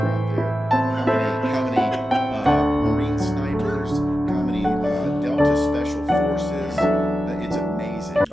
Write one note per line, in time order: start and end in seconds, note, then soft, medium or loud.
0.00 2.43 A2 medium
0.00 1.38 E3 medium
0.00 1.04 C5 medium
0.00 1.04 E5 medium
0.00 0.69 G5 medium
0.38 1.06 E4 medium
0.71 1.42 C4 medium
0.71 1.08 A5 medium
1.07 1.76 E4 medium
1.07 2.43 A4 medium
1.07 2.44 C5 medium
1.07 1.79 E5 medium
1.43 2.10 C4 medium
1.76 2.45 E4 medium
1.76 2.09 F#5 medium
2.11 2.46 C4 soft
2.11 2.48 G5 medium
2.46 5.35 D2 medium
2.46 4.62 A4 medium
2.46 4.62 D5 medium
2.46 4.61 F#5 medium
2.83 4.24 A2 medium
3.20 4.27 F#3 soft
3.53 4.63 A3 medium
3.90 5.02 D3 medium
4.29 5.36 F#3 soft
4.64 5.36 A3 soft
4.64 4.82 F#5 medium
4.84 5.35 D5 medium
5.03 5.38 D3 soft
5.38 8.15 D2 medium
5.38 6.07 A4 medium
5.38 6.10 D5 medium
6.09 6.79 E3 soft
6.09 6.79 F#3 soft
6.09 6.79 D4 soft
6.09 6.78 D5 medium
6.09 6.83 F#5 medium
6.78 7.48 E3 soft
6.78 7.49 F#3 soft
6.78 7.49 D4 soft
6.78 8.22 E5 medium
6.83 8.16 A4 medium
7.51 8.17 E3 soft
7.51 8.17 F#3 soft
7.51 8.17 D4 soft
8.16 8.25 D5 medium
8.20 8.25 G2 medium
8.20 8.25 B4 medium